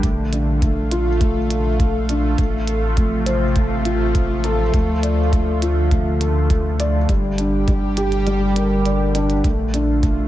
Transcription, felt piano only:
0.03 A3
0.33 D4
0.62 A3
0.92 F4
1.21 A3
1.50 A4
1.79 A3
2.09 D4
2.39 A3
2.68 A4
2.97 A3
3.26 C5
3.56 A3
3.85 F4
4.15 A3
4.44 A4
4.74 A3
5.03 D5
5.32 A3
5.62 F4
5.91 A3
6.21 A4
6.50 A3
6.80 D5
7.09 G3
7.39 D4
7.68 G3
7.97 G4
8.27 G3
8.56 A#4
8.86 D5
9.15 D4
9.44 A3
9.74 D4
10.03 A3

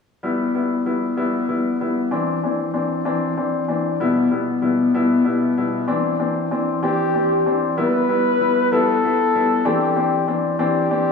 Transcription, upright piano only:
0.23 G3 B3 E4
0.55 G3 B3 E4
0.85 G3 B3 E4
1.17 G3 B3 E4
1.49 G3 B3 E4
1.80 G3 B3 E4
2.11 E3 C4 D4
2.44 E3 C4 D4
2.74 E3 C4 D4
3.05 E3 C4 D4
3.37 E3 C4 D4
3.68 E3 C4 D4
4.00 B2 G3 B3 E4
4.31 B2 G3 B3 E4
4.62 B2 G3 B3 E4
4.94 B2 G3 B3 E4
5.24 B2 G3 B3 E4
5.58 B2 G3 B3 E4
5.88 E3 C4 D4
6.19 E3 C4 D4
6.51 E3 C4 D4
6.83 E3 C4 D4
7.14 E3 C4 D4
7.46 E3 C4 D4
7.77 G3 B3 E4
8.09 G3 B3 E4
8.40 G3 B3 E4
8.72 G3 B3 E4
9.05 B3 E4
9.35 G3 B3 E4
9.65 E3 C4 D4
9.96 E3 C4 D4
10.27 E3 C4 D4
10.59 E3 C4 D4
10.91 E3 C4 D4

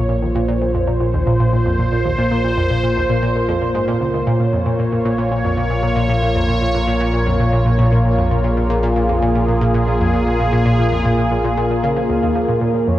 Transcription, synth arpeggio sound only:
0.09 A#2
0.22 D#2
0.35 A#2
0.48 A#2
0.62 A#2
0.75 F2
0.88 A#2
1.01 A#2
1.14 D#2
1.27 A#2
1.40 A#2
1.53 A#2
1.66 F2
1.79 A#2
1.92 A#2
2.05 D#2
2.18 A#2
2.31 A#2
2.44 A#2
2.57 F2
2.70 A#2
2.83 A#2
2.97 D#2
3.09 A#2
3.23 A#2
3.35 A#2
3.49 F2
3.61 A#2
3.75 G#2
3.88 A#2
4.01 C#2
4.14 C#2
4.27 A#2
4.40 A#2
4.53 F2
4.66 A#2
4.79 A#2
4.92 A#2
5.05 A#2
5.18 A#2
5.31 A#2
5.44 F2
5.57 A#2
5.70 A#2
5.83 A#2
5.96 A#2
6.09 A#2
6.22 A#2
6.35 F2
6.48 A#2
6.61 A#2
6.74 A#2
6.87 A#2
7.00 A#2
7.14 A#2
7.26 F2
7.40 A#2
7.53 A#2
7.66 A#2
7.79 A#2
7.92 A#2
8.05 A#2
8.18 F2
8.31 A#2
8.44 A#2
8.57 A#2
8.70 A#2
8.83 A#2
8.96 A#2
9.09 F2
9.22 A#2
9.35 A#2
9.48 A#2
9.62 A#2
9.74 A#2
9.88 A#2
10.01 F2
10.13 A#2
10.27 A#2
10.40 A#2
10.53 A#2
10.66 A#2
10.79 A#2
10.92 F2
11.05 A#2
11.18 A#2
11.31 A#2
11.44 A#2
11.57 A#2
11.70 A#2
11.83 C#3
11.96 F3
12.10 C#2
12.22 D#2
12.35 F3
12.49 A#2
12.62 A#2
12.74 A#2
12.88 F2

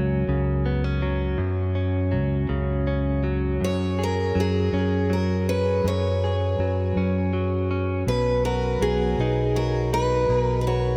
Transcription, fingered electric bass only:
Already playing: C#2
0.27 C#2
1.38 F#2
2.12 C#2
2.49 C#2
3.61 F#2
4.35 F#2
4.72 F#2
5.84 F#2
6.58 F#2
6.96 F#2
8.06 B1
8.80 B1
9.18 B1
10.29 B1

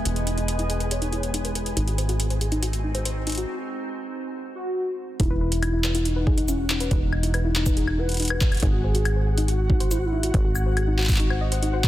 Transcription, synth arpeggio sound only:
0.05 B4
0.27 D#4
0.38 E4
0.48 B4
0.59 E4
0.80 B4
0.91 G#4
1.02 D#4
1.13 E4
1.34 D#4
1.45 B4
1.55 B4
1.77 D#4
1.88 F#4
1.98 C5
2.09 F#4
2.30 C5
2.41 G#4
2.52 D#4
2.63 F#4
2.84 D#4
2.95 C5
3.05 C5
3.27 D#4
3.38 F#4
5.20 D#4
5.30 B4
5.41 B4
5.63 D#4
5.73 E4
5.84 B4
5.95 E4
6.16 B4
6.27 G#4
6.38 D#4
6.48 E4
6.70 D#4
6.80 B4
6.91 B4
7.13 D#4
7.23 E4
7.34 B4
7.45 E4
7.66 B4
7.77 G#4
7.88 D#4
7.98 E4
8.20 D#4
8.30 B4
8.41 B4
8.63 D#4
8.73 F#4
8.84 C5
8.95 F#4
9.16 C5
9.27 G#4
9.38 D#4
9.48 F#4
9.70 D#4
9.80 C5
9.91 C5
10.13 D#4
10.23 F#4
10.34 C5
10.45 F#4
10.66 C5
10.77 G#4
10.88 D#4
10.98 F#4
11.20 D#4
11.30 C5
11.41 D#5
11.52 C5
11.63 D#4
11.73 C5
11.84 C5

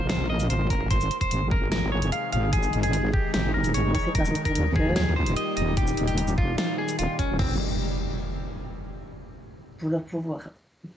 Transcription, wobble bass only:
Already playing: A#1
0.20 A#1
0.50 G#1
0.91 G#1
1.31 G#1
1.72 G#1
2.32 G#1
2.73 G#1
3.34 G#1
3.74 G#1
4.15 D#1
4.55 D#2
4.96 D#2
5.57 D#1
5.97 D#1
6.38 F1
6.99 D#1
7.29 D#1
7.39 F1

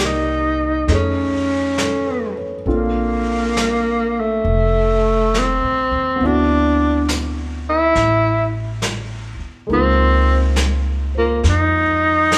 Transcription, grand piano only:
Already playing: A#3 D#4 G4 D5
0.87 A3 C#4 D#4
0.92 G#4
1.79 A4
2.07 B4
2.37 C#5
2.67 C4 D4 F4 A4
6.16 B3 C4
6.23 E4 F#4
9.67 G#3 A#3 D#4
9.73 F4
11.15 F4 C5

